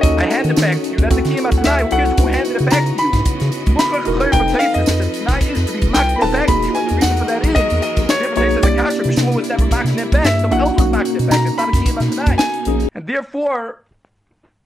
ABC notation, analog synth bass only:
X:1
M:4/4
L:1/16
Q:"Swing 16ths" 1/4=112
K:B
V:1 name="Analog synth bass" clef=bass
D,,2 z D, D,2 z D,, =D,, =D, z D,, D,,2 =C,,2 | C,,2 z C, C,2 z G,, C, C, z C,, z2 E,,,2 | =F,,,2 z =F,, F,,2 z F,,, F,, F,, z F,,, =C,,2 _E,,,2 | E,,,2 z E,, E,,2 z B,,, E,, E,, z B,,, z2 B,,,2 |
=C,,2 z =C, C,2 z C,, C, C, z C,, =G,,2 _B,,,2 | B,,,2 z B,, B,,2 z F,, B,, B,, z F,, z2 A,,,2 |]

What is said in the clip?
I hand it back to you. That's a kiyama tanai. Who cares who handed it back to you? It's muchrach from Taisis that the tanai is to be makne back to you, and the reason for that is, and therefore Taisis a kasher. Bishua was never makne back. Someone else was makne back. That's not a kiyama tanai, and therefore.